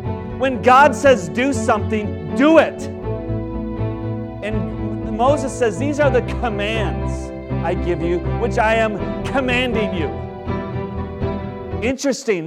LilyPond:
<<
  \new Staff \with { instrumentName = "Violin section" } { \time 12/8 \key fis \phrygian \tempo 4. = 81 b'4. a'1~ a'8 | b'1. | c''1. | b'1. | }
  \new Staff \with { instrumentName = "French horn section" } { \time 12/8 \key fis \phrygian << { fis'1. | e'1.~ | e'1. | fis'1. | } \\ { a1. | b1. | g1.~ | g1. | } >> }
  \new Staff \with { instrumentName = "Violin section" } { \time 12/8 \key fis \phrygian a8 fis'8 cis'8 a8 fis'8 r8 a8 fis'8 cis'8 a8 r8 cis'8 | a8 e'8 b8 a8 e'8 r8 a8 e'8 b8 a8 r8 b8 | g8 e'8 c'8 g8 e'8 r8 g8 e'8 c'8 g8 r8 c'8 | e'8 g'8 fis'8 e'8 g'8 r8 e'8 g'8 fis'8 e'8 r8 fis'8 | }
  \new Staff \with { instrumentName = "Viola section" } { \clef bass \time 12/8 \key fis \phrygian a8 a8 a8 a8 a8 r8 a8 a8 a8 a8 r8 a8 | a8 a8 a8 a8 a8 r8 a8 a8 a8 a8 r8 a8 | g8 g8 g8 g8 g8 r8 g8 g8 g8 g8 r8 g8 | g8 g8 g8 g8 g8 r8 g8 g8 g8 g8 r8 g8 | }
  \new Staff \with { instrumentName = "Cello section" } { \clef bass \time 12/8 \key fis \phrygian fis,8 fis,8 fis,8 fis,8 fis,8 r8 fis,8 fis,8 fis,8 fis,8 r8 fis,8 | a,8 a,8 a,8 a,8 a,8 r8 a,8 a,8 a,8 a,8 r8 a,8 | c8 c8 c8 c8 c8 r8 c8 c8 c8 c8 r8 c8 | e,8 e,8 e,8 e,8 e,8 r8 e,8 e,8 e,8 e,8 r8 e,8 | }
  \new Staff \with { instrumentName = "Double bass section" } { \clef bass \time 12/8 \key fis \phrygian fis,,8 fis,,8 fis,,8 fis,,8 fis,,8 r8 fis,,8 fis,,8 fis,,8 fis,,8 r8 fis,,8 | a,,8 a,,8 a,,8 a,,8 a,,8 r8 a,,8 a,,8 a,,8 a,,8 r8 a,,8 | c,8 c,8 c,8 c,8 c,8 r8 c,8 c,8 c,8 c,8 r8 c,8 | e,,8 e,,8 e,,8 e,,8 e,,8 r8 e,,8 e,,8 e,,8 e,,8 r8 e,,8 | }
>>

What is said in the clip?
When God says do something, do it. And Moses says, These are the commands I give you, which I am commanding you. Interesting.